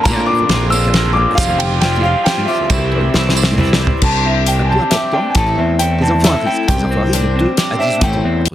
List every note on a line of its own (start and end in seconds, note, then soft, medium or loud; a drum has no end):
0.00 0.21 A#4 medium
0.00 0.21 C5 medium
0.00 0.21 D5 medium
0.00 0.25 A#5 loud
0.05 0.44 A#2 loud
0.05 0.50 A#2 medium
0.05 0.50 D3 medium
0.05 0.50 F3 medium
0.05 0.29 A#3 loud
0.05 0.51 C4 medium
0.05 0.51 D4 medium
0.05 0.27 F4 loud
0.05 0.51 A#4 medium
0.05 kick loud
0.05 ride medium
0.05 tambourine medium
0.26 0.51 C4 medium
0.26 0.51 F4 medium
0.26 0.73 D6 loud
0.30 0.49 A#3 medium
0.49 1.25 A#1 loud
0.49 0.93 D3 medium
0.49 0.72 F3 medium
0.49 0.73 A#3 medium
0.49 0.73 C4 medium
0.49 0.72 D4 medium
0.49 0.69 F4 medium
0.49 0.80 A#4 medium
0.49 0.71 A#4 medium
0.49 0.80 C5 medium
0.49 0.80 F5 medium
0.49 snare medium
0.49 ride medium
0.70 0.94 A#3 medium
0.70 0.94 C4 medium
0.70 0.95 D4 soft
0.70 0.95 F4 medium
0.70 0.94 A#4 medium
0.70 1.17 E6 loud
0.70 tambourine medium
0.75 0.93 F3 soft
0.83 tambourine soft
0.93 1.37 A#2 loud
0.93 1.37 D3 loud
0.93 1.37 F3 medium
0.93 1.18 A#3 loud
0.93 1.38 C4 medium
0.93 1.39 D4 medium
0.93 1.14 F4 loud
0.93 1.38 A#4 medium
0.93 1.39 A#4 medium
0.93 1.37 C5 medium
0.93 1.39 D5 medium
0.93 snare medium
0.93 ride medium
1.13 1.37 F4 medium
1.13 1.35 D6 loud
1.17 1.38 A#3 medium
1.17 1.39 C4 medium
1.35 2.14 F1 loud
1.35 1.81 F3 medium
1.35 1.63 G3 medium
1.35 1.83 C4 medium
1.35 1.73 G4 medium
1.35 1.74 C5 medium
1.35 1.59 F5 medium
1.35 kick loud
1.35 ride medium
1.35 tambourine medium
1.39 1.82 F4 medium
1.39 1.84 G4 medium
1.39 1.74 F5 medium
1.58 1.84 C4 medium
1.58 1.84 F4 medium
1.58 1.79 G5 medium
1.58 ride medium
1.63 1.83 G3 medium
1.80 2.04 F3 medium
1.80 2.06 G3 medium
1.80 2.04 C4 medium
1.80 2.04 F4 medium
1.80 2.12 G4 medium
1.80 2.12 C5 medium
1.80 2.12 D5 medium
1.80 2.04 G5 loud
1.80 snare medium
1.80 ride medium
1.84 2.02 G4 medium
2.02 2.25 C4 soft
2.02 2.26 F4 soft
2.02 2.26 G4 medium
2.02 2.26 F5 medium
2.06 2.26 G3 medium
2.24 2.48 F3 medium
2.24 2.50 G3 medium
2.24 2.48 C4 medium
2.24 2.48 F4 medium
2.24 2.69 G4 medium
2.24 2.47 G4 medium
2.24 2.69 C5 medium
2.24 2.71 F5 medium
2.24 2.48 G5 medium
2.24 snare medium
2.24 ride medium
2.46 2.71 F4 soft
2.46 2.70 G4 medium
2.46 3.53 E5 medium
2.50 2.70 G3 medium
2.50 2.70 C4 soft
2.70 3.08 C2 medium
2.70 3.14 C3 medium
2.70 3.12 E3 loud
2.70 3.13 G3 medium
2.70 3.14 C4 medium
2.70 3.14 E4 medium
2.70 3.06 G4 medium
2.70 3.15 G4 medium
2.70 3.06 C5 medium
2.70 3.06 E5 medium
2.70 kick loud
2.70 ride medium
2.70 tambourine medium
2.91 3.13 G3 medium
2.91 3.15 C4 medium
2.91 3.16 E4 medium
3.13 3.91 C2 loud
3.13 3.57 E3 medium
3.13 3.36 G3 medium
3.13 3.37 C4 medium
3.13 3.36 E4 medium
3.13 3.44 G4 medium
3.13 3.35 G4 medium
3.13 3.44 C5 medium
3.13 3.45 E5 medium
3.13 snare medium
3.29 snare medium
3.36 3.58 G3 medium
3.36 3.58 C4 soft
3.36 3.58 E4 soft
3.36 3.58 G4 medium
3.36 tambourine loud
3.43 snare medium
3.56 4.00 C3 medium
3.56 4.01 E3 loud
3.56 3.81 G3 medium
3.56 3.81 C4 medium
3.56 3.79 E4 medium
3.56 4.02 G4 medium
3.56 3.78 G4 medium
3.56 4.03 C5 medium
3.56 4.03 E5 medium
3.56 mid tom medium
3.73 snare loud
3.80 4.03 G3 medium
3.80 4.02 C4 soft
3.80 4.03 E4 medium
3.80 4.02 G4 medium
3.87 floor tom loud
4.02 4.78 C2 medium
4.02 4.47 C3 medium
4.02 4.45 G3 medium
4.02 4.47 C4 medium
4.02 4.46 D4 medium
4.02 4.48 G4 medium
4.02 4.24 A5 medium
4.02 kick loud
4.02 crash loud
4.25 4.69 C4 medium
4.25 4.47 E5 medium
4.46 4.90 G3 medium
4.46 4.91 C4 medium
4.46 4.91 D4 medium
4.46 4.92 G4 medium
4.46 4.69 G5 medium
4.46 closed hi-hat medium
4.65 4.68 G#5 medium
4.69 5.58 C4 medium
4.69 4.91 A5 medium
4.90 5.35 G3 medium
4.90 5.36 C4 medium
4.90 5.36 D4 medium
4.90 5.36 G4 medium
4.90 5.12 E5 medium
4.90 snare medium
4.90 closed hi-hat medium
5.13 5.36 D4 medium
5.13 5.35 G5 medium
5.30 5.33 G#5 medium
5.34 5.55 A1 medium
5.34 5.80 A2 medium
5.34 5.80 E3 medium
5.34 5.79 A3 medium
5.34 5.80 C4 medium
5.34 5.80 E4 medium
5.34 5.81 A4 medium
5.34 5.56 A5 medium
5.34 kick loud
5.34 closed hi-hat medium
5.56 6.34 E2 medium
5.56 6.02 C4 medium
5.56 5.79 E5 medium
5.79 6.23 A3 medium
5.79 6.24 C4 medium
5.79 6.25 E4 medium
5.79 6.25 A4 medium
5.79 6.01 G5 medium
5.79 closed hi-hat medium
6.01 6.90 C4 medium
6.01 6.23 A5 medium
6.23 6.47 A3 medium
6.23 6.47 C4 medium
6.23 6.47 E4 medium
6.23 6.46 A4 medium
6.23 6.45 E5 medium
6.23 snare medium
6.23 closed hi-hat medium
6.46 6.69 A3 soft
6.46 6.69 C4 soft
6.46 6.69 E4 soft
6.46 6.69 A4 soft
6.46 6.66 G5 medium
6.68 7.45 C2 medium
6.68 7.13 C3 medium
6.68 7.12 G3 medium
6.68 7.14 C4 medium
6.68 7.14 D4 medium
6.68 7.15 C5 medium
6.68 7.46 G5 loud
6.68 kick loud
6.68 closed hi-hat medium
6.91 7.35 C4 medium
7.13 7.57 G3 medium
7.13 7.58 C4 medium
7.13 7.58 D4 medium
7.13 7.60 C5 medium
7.13 closed hi-hat medium
7.36 8.25 C4 medium
7.57 7.80 G3 medium
7.57 7.80 C4 medium
7.57 7.80 D4 medium
7.57 8.02 G4 medium
7.57 7.79 C5 medium
7.57 snare medium
7.57 closed hi-hat medium
7.79 8.02 C4 soft
7.79 8.03 D4 soft
7.79 8.02 C5 soft
7.79 8.01 E5 medium
7.99 8.21 A1 medium
7.99 8.46 A2 medium
7.99 8.47 E3 medium
7.99 8.45 A3 medium
7.99 8.47 C4 medium
7.99 8.02 F#5 medium
7.99 8.48 G5 medium
7.99 kick loud
7.99 closed hi-hat medium
8.03 8.47 E4 medium
8.03 8.48 C5 medium
8.24 8.48 E2 medium
8.24 8.48 C4 medium